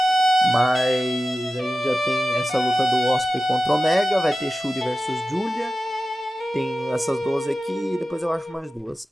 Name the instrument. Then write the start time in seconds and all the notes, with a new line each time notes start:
violin
Already playing: F#5
0.75 E5
1.62 D5
2.51 F#5
3.39 F#5
4.32 E5
4.82 A4
5.34 A4
6.40 A#4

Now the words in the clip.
Mas a gente já tem essa luta do Osprey contra Omega, vai ter Shuri versus Julia. Tem essas 12 aqui e depois eu acho mais duas.